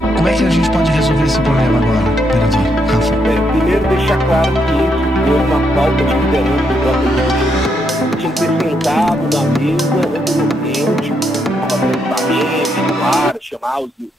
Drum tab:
HH |----------------|----------------|----------------|----------------|
BD |----------------|----------------|----------------|----------------|

HH |--o---o---o---o-|--o---o---o---oo|--o---o---o---o-|
BD |o---o---o---o---|o---o---o---o---|o---o---o---o---|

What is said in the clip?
Como é que a gente pode resolver esse problema agora, vereador Rafa? É, primeiro, deixar claro que isso foi uma falta de liderança do próprio executivo. Que tinha que ter sentado na mesa anteriormente, de forma transparente, clara, chamar os,